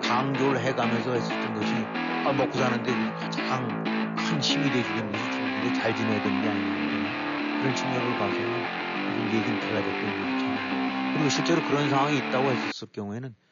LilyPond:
\new Staff \with { instrumentName = "Overdriven electric guitar" } { \clef bass \time 4/4 \key a \dorian \tempo 4 = 188 <a, e a>8 <a, e>8 <a, e a>8 <a, e>8 <a, e>8 <a, e a>8 <a, e>8 <a, e>8 | <a, e a>8 <a, e>8 <a, e a>8 <a, e>8 <e, b, e>8 <e, b, e>8 <g, d g>8 <g, d>8 | <a, e a>8 <a, e>8 <a, e a>8 <a, e>8 <a, e>8 <a, e a>8 <a, e>8 <a, e>8 | <a, e a>8 <a, e>8 <a, e a>8 <a, e>8 <cis gis cis'>8 <cis gis cis'>8 <e, b, e>8 <e, b,>8 |
<c g c'>4 <c g c'>8 <c g c'>8 <c g c'>4 <c g c'>8 <c g c'>8 | <d, a, d>4 <d, a, d>8 <d, a, d>8 <d, a, d>4 <d, a, d>8 <d, a, d>8 | <f, c f>4 <f, c f>8 <f, c f>8 <f, c f>4 <f, c f>8 <f, c f>8 | <g, d g>4 <g, d g>8 <g, d g>8 <g, d g>4 <g, d g>8 <g, d g>8 |
<c g c'>4 <c g c'>8 <c g c'>8 <c g c'>4 <c g c'>8 <c g c'>8 | <d, a, d>4 <d, a, d>8 <d, a, d>8 <d, a, d>4 <d, a, d>8 <d, a, d>8 | }